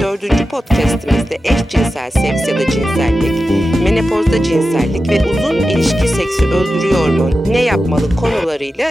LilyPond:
<<
  \new Staff \with { instrumentName = "Lead electric guitar" } { \time 4/4 \key bes \lydian \tempo 4 = 114 r8 <bes' d'' f''>16 r8 <bes' d'' f''>16 <bes' d'' f''>16 r16 <bes' d'' f''>16 r8 <bes' d'' f''>16 r16 <bes' d'' f''>16 r8 | \key c \mixolydian g''16 e''16 d''16 c''16 a'16 g'16 e'8 e'2~ | e'4 r8 ees''16 bes'16 ees''16 bes'16 ees''16 bes'16 ees''16 bes'16 g'8~ | g'4. r2 <a' c''>8 | }
  \new Staff \with { instrumentName = "Reed electric piano" } { \time 4/4 \key bes \lydian r8 <a bes d'>16 r8 <a bes d'>16 <a bes d'>16 r16 <a bes d'>16 r8 <a bes d'>16 r16 <a bes d'>16 r8 | \key c \mixolydian <e a d' g' c''>8 <e a d' g' c''>4 <e a d' g' c''>4.~ <e a d' g' c''>16 r8. | <e a d' g' c''>8 <e d' g' a' bes'>4 <e a d' g' c''>4.~ <e a d' g' c''>16 r8. | <e a d' g' c''>8 <e a d' g' c''>4 <e d' g' a' bes'>4.~ <e d' g' a' bes'>16 r8. | }
  \new Staff \with { instrumentName = "Fretless electric bass" } { \clef bass \time 4/4 \key bes \lydian r8 bes,,16 r8 bes,,16 bes,,16 r16 bes,,16 r8 bes,,16 r16 bes,,16 r8 | \key c \mixolydian c,8 r8 c,16 e,8 r16 c,16 r16 g,16 e,16 bes,,8. r16 | c,8 r8 c,16 e,8 r16 c,16 r16 g,16 e,16 bes,,8. r16 | c,8 r8 c,16 e,8 r16 c,16 r16 g,16 e,16 bes,,8. r16 | }
  \new DrumStaff \with { instrumentName = "Drums" } \drummode { \time 4/4 r8 <bd sn>8 r16 <bd sn>16 <bd sn>8 <bd sn>8. <bd sn>16 r16 <bd sn>8. | <hh bd>8 hh8 <hh sn>16 hh16 hh16 bd16 hh16 hh16 hh16 hh16 <hh sn>16 <hh bd>16 hho16 hh16 | <hh bd>16 hh16 hh16 hh16 <hh sn>8 hh16 <hh bd>16 hh16 hh16 hh16 hh16 <hh sn>16 <hh bd sn>16 hh16 hh16 | <hh bd>8 hh8 <hh sn>16 hh16 hh16 bd16 hh16 hh16 hh16 hh16 <hh sn>16 <hh bd sn>16 hho16 hh16 | }
>>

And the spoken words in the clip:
dördüncü podcastimizde eşcinsel seks ya da cinsellik, menopozda cinsellik ve uzun ilişki seksi öldürüyor mu, ne yapmalı konularıyla